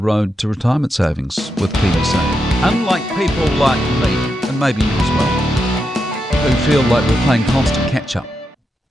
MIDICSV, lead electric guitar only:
0, 0, Header, 1, 2, 480
1, 0, Start_track
1, 0, Key_signature, 2, "major"
1, 0, Tempo, 382409
1, 274, Time_signature, 4, 2, 24, 8
1, 10731, End_track
2, 0, Start_track
2, 0, Title_t, "Lead electric guitar"
2, 0, Program_c, 0, 29
2, 2443, Note_on_c, 0, 71, 80
2, 2482, Note_on_c, 0, 83, 114
2, 2890, Note_off_c, 0, 71, 0
2, 2922, Note_on_c, 0, 69, 74
2, 2923, Note_off_c, 0, 83, 0
2, 2928, Note_on_c, 0, 81, 83
2, 3370, Note_off_c, 0, 69, 0
2, 3410, Note_on_c, 0, 66, 72
2, 3419, Note_off_c, 0, 81, 0
2, 3419, Note_on_c, 0, 78, 100
2, 3854, Note_off_c, 0, 66, 0
2, 3895, Note_on_c, 0, 64, 68
2, 3898, Note_off_c, 0, 78, 0
2, 3903, Note_on_c, 0, 76, 82
2, 4113, Note_off_c, 0, 64, 0
2, 4142, Note_off_c, 0, 76, 0
2, 4142, Note_on_c, 0, 78, 81
2, 4151, Note_on_c, 0, 66, 67
2, 5526, Note_off_c, 0, 66, 0
2, 5572, Note_off_c, 0, 78, 0
2, 6275, Note_on_c, 0, 83, 113
2, 6293, Note_on_c, 0, 71, 87
2, 6733, Note_off_c, 0, 71, 0
2, 6751, Note_off_c, 0, 83, 0
2, 6756, Note_on_c, 0, 81, 100
2, 6784, Note_on_c, 0, 69, 76
2, 7218, Note_off_c, 0, 69, 0
2, 7232, Note_on_c, 0, 78, 104
2, 7251, Note_off_c, 0, 81, 0
2, 7264, Note_on_c, 0, 66, 82
2, 7675, Note_on_c, 0, 81, 94
2, 7698, Note_off_c, 0, 66, 0
2, 7724, Note_on_c, 0, 69, 74
2, 7729, Note_off_c, 0, 78, 0
2, 7910, Note_on_c, 0, 74, 81
2, 7943, Note_off_c, 0, 69, 0
2, 7944, Note_off_c, 0, 81, 0
2, 7960, Note_on_c, 0, 62, 65
2, 9320, Note_off_c, 0, 74, 0
2, 9346, Note_off_c, 0, 62, 0
2, 9617, Note_on_c, 0, 74, 84
2, 9848, Note_off_c, 0, 74, 0
2, 10731, End_track
0, 0, End_of_file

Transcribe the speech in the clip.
road to retirement savings with KiwiSaver. Unlike people like me, and maybe you as well, who feel like we're playing constant catch up